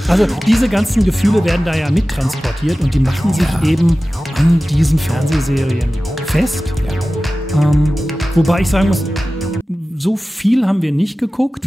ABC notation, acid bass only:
X:1
M:4/4
L:1/16
Q:1/4=125
K:F#m
V:1 name="Acid bass" clef=bass
F,, F,,, E, C, A,, z F,, F,, F,, F,, E, F,, A,, z F,, A,, | F,, F,,, E, C, A,, z F,, F,, F,, F,, E, F,, A,, z F,, A,, | F,, F,,, E, C, A,, z F,, F,, F,, F,, E, F,, A,, z F,, A,, | F,, F,,, E, C, A,, z F,, F,, F,, F,, E, F,, A,, z F,, A,, |
F,, F,,, E, C, A,, z F,, F,, F,, F,, E, F,, A,, z F,, A,, |]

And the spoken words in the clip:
Also diese ganzen Gefühle werden da ja mittransportiert und die machen sich Ja. eben an diesen Fernsehserien fest. Ja. Ähm, wobei ich sagen muss, so viel haben wir nicht geguckt.